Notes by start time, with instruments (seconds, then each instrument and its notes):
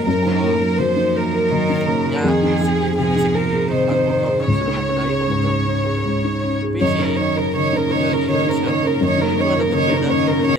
Already playing: felt piano A#4
0.06 felt piano F#2, cello F#3, violin section A#4
0.26 felt piano D#4
0.43 felt piano A#3
0.61 felt piano A#4
0.78 cello F3, felt piano F#3, violin section C5
0.96 felt piano D#4
1.15 felt piano A#3, violin section A#4
1.34 felt piano A#4
1.51 cello D#3, felt piano F#3
1.70 felt piano D#4
1.87 cello C#3, felt piano A#3
2.06 felt piano A#4
2.24 felt piano F2, cello D#3, violin section G#4
2.43 felt piano D#4
2.61 cello F3, felt piano C4
2.80 felt piano G#4
2.97 felt piano C3, cello F3, violin section G#4
3.16 felt piano D#4
3.34 felt piano C4, violin section A#4
3.53 felt piano G#4
3.71 felt piano C3, cello D#3, violin section C5
3.91 felt piano D#4
4.09 felt piano C4
4.28 felt piano G#4
4.47 felt piano C#2, cello C#3, violin section C#5
4.68 felt piano D#4
4.88 felt piano C#4
5.07 felt piano G#4
5.27 felt piano G#2
5.46 felt piano D#4
5.65 felt piano C#4
5.85 felt piano G#4
6.05 felt piano G#2
6.25 felt piano D#4
6.43 felt piano C#4
6.62 felt piano G#4
6.80 felt piano F#2, cello D#3, ambient pad A#3 D#4 C#5, violin section C#5
7.00 cello C#3, felt piano D#4, violin section A#4
7.18 cello D#3, felt piano C#4, violin section C#5
7.36 cello C#3, felt piano A#4, violin section A#4
7.54 felt piano C#3, cello D#3, violin section C#5
7.73 cello C#3, felt piano D#4, violin section A#4
7.92 cello D#3, felt piano C#4, violin section C#5
8.10 cello C#3, felt piano A#4, violin section A#4
8.27 felt piano C#3, cello D#3, violin section C#5
8.47 cello C#3, felt piano D#4, violin section A#4
8.65 cello D#3, felt piano C#4, violin section C#5
8.82 cello C#3, felt piano A#4, violin section A#4
9.01 felt piano F#2, cello D#3
9.05 violin section C#5
9.18 cello C#3, felt piano D#4, violin section A#4
9.36 cello D#3, felt piano C#4
9.40 violin section C#5
9.55 cello C#3, felt piano A#4, violin section A#4
9.73 felt piano C#3, cello D#3, violin section C#5
9.92 cello C#3, felt piano D#4, violin section A#4
10.10 cello D#3, felt piano C#4, violin section C#5
10.27 violin section A#4, felt piano A#4
10.32 cello C#3
10.46 felt piano C#3, cello D#3, violin section C#5